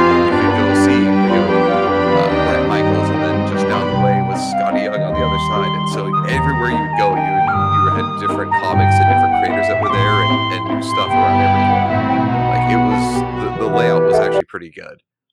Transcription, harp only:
Already playing: F2 C4 D#4 G#4
0.13 G2
0.17 B3
0.22 D4
0.26 G4
1.31 F2
1.35 B3
1.39 D4
1.44 G4
2.11 D#3
2.15 C4
2.20 D#4
2.25 G4
2.52 G2
2.57 C4
2.62 D#4
2.66 G4
3.34 G2
3.39 B3
3.44 D4
3.48 G4
3.75 C3
3.80 G3
3.85 D#4
3.89 G4
4.95 D#3
5.00 G3
5.04 D#4
5.09 G4
6.16 D#3 A#3
6.25 D#4
6.29 G4
7.36 G2
7.40 A#3
7.45 D#4
7.49 G4
8.54 G2
8.58 B3
8.63 E4
8.68 G4
9.73 A2
9.77 C4
9.81 E4
9.86 G4
10.91 G2
10.96 B3
11.00 E4
11.05 G4
11.71 A2
11.76 C4
11.80 E4
11.85 F#4
12.12 B2
12.17 B3
12.22 D#4
12.26 F#4
13.53 E3
13.64 B3
13.74 E4
13.84 G4
13.95 B4
14.04 E5
14.15 G5
14.24 B5
14.34 G5

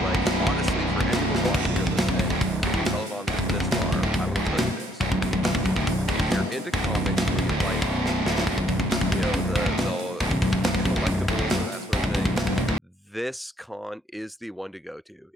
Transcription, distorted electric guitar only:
Already playing: B1 F#2 B2
0.67 B1 F#2 B2
1.55 B1 F#2
1.65 B1 F#2
1.76 B1 F#2
1.86 B1 F#2
1.97 B1 F#2
2.09 B1 F#2
2.20 B1 F#2
2.31 D2 A2
2.42 B1 F#2
2.63 C#2 G#2
2.73 D2 A2
2.84 B1 F#2
3.28 B1 F#2
3.38 B1 F#2
3.49 B1 F#2
3.61 B1 F#2
3.72 B1 F#2
3.83 B1 F#2
3.94 B1 F#2
4.03 D2 A2
4.15 B1 F#2
4.36 C#2 G#2
4.47 D2 A2
4.58 B1 F#2
5.00 B1 F#2
5.11 B1 F#2
5.21 B1 F#2
5.33 B1 F#2
5.43 B1 F#2
5.54 B1 F#2
5.65 B1 F#2
5.76 D2 A2
5.88 B1 F#2
6.08 C#2 G#2
6.19 D2 A2
6.31 B1 F#2
6.74 B1 F#2
6.85 B1 F#2
6.96 B1 F#2
7.07 B1 F#2
7.16 B1 F#2
7.28 B1 F#2
7.39 B1 F#2
7.50 D2 A2
7.60 D2 A2 D3
7.81 B1 F#2 B2
8.25 D2 A2 D3
8.47 B1 F#2
8.58 B1 F#2
8.68 B1 F#2
8.80 B1 F#2
8.90 B1 F#2
9.02 B1 F#2
9.13 B1 F#2
9.24 D2 A2
9.34 B1 F#2
9.56 C#2 G#2
9.66 D2 A2
9.78 B1 F#2
10.21 B1 F#2
10.32 B1 F#2
10.42 B1 F#2
10.52 B1 F#2
10.64 B1 F#2
10.75 B1 F#2
10.86 B1 F#2
10.96 D2 A2
11.06 B1 F#2
11.28 C#2 G#2
11.39 D2 A2
11.51 B1 F#2
11.94 B1 F#2
12.05 B1 F#2
12.16 B1 F#2
12.26 B1 F#2
12.37 B1 F#2
12.48 B1 F#2
12.58 B1 F#2
12.68 D2 A2

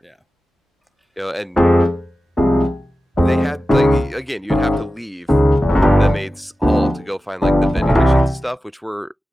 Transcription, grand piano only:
1.56 F2 F3 G#3 C4 G#4
2.37 C2 C3 F3 G#3 C4 G#4
3.17 F2 F3 G#3 C4 G#4
3.69 C#2 C#3 D#3 G#3 C#4 G#4
4.50 G#1 G#2 D#3 G#3 C#4 G#4
5.29 C#2 C#3 D#3 G#3 C#4 G#4
5.62 E2
5.69 F2
5.75 F#2
5.82 G1 G2 F3 B3 D4 G4
6.62 D2 D3 F3 B3 D4 G4
7.42 G1 G2 F3 B3 D4 G4
7.75 A1
7.82 A#1
7.89 B1
7.95 C2 C3 E3 G3 C4 G4

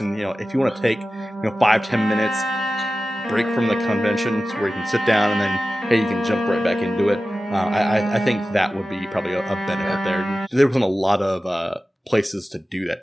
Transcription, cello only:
1.92 C4
3.24 A#3
4.49 C4
4.56 D4
4.65 C4
5.82 A#3
7.25 G#3
8.70 G3

